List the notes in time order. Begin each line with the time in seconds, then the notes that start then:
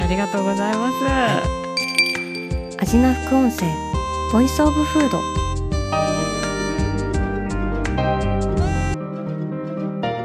0.01 F3 A4, kick, shaker
0.36 C4 A#4, shaker
0.56 F4, shaker
0.72 F3 C5, finger snap, shaker
0.92 A4
1.07 C4, kick, shaker
1.26 F4, shaker
1.44 F3, kick, shaker
1.64 finger snap
1.80 C4, shaker
1.99 F4
2.15 F3, finger snap, shaker
2.35 A4
2.51 C4, kick, shaker
2.71 F4, shaker
2.87 D#2 D#3 G4, kick, shaker
3.22 D#4, shaker
3.59 G3 A#4, finger snap, shaker
3.93 D#2 G4 C5, kick, shaker
4.14 shaker
4.29 D#3, shaker
4.64 D#2 D#4 C5, shaker
4.99 G3, finger snap, shaker
5.35 F1 G4 C5, kick, shaker
5.56 shaker
5.72 G1 G2 D5, kick, shaker
6.07 D4, shaker
6.43 A#4, finger snap, shaker
6.78 G1 G4, kick, shaker
6.98 shaker
7.14 G2 G4, kick, shaker
7.50 G1 D4 F4, shaker
7.85 C2 G3 G4, finger snap, shaker
8.21 G1 G4, shaker
8.41 shaker
8.57 F1 F3 G4, kick, shaker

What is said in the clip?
ありがとうございます、い。味な副音声ボイスオブフード。